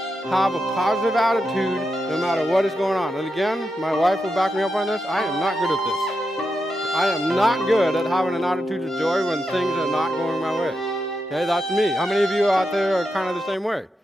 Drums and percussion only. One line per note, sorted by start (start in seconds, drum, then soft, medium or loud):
3.93 high woodblock medium
4.56 low woodblock soft
5.18 high woodblock medium
5.79 low woodblock soft
6.39 high woodblock medium
7.00 low woodblock soft
7.61 high woodblock medium
8.22 low woodblock soft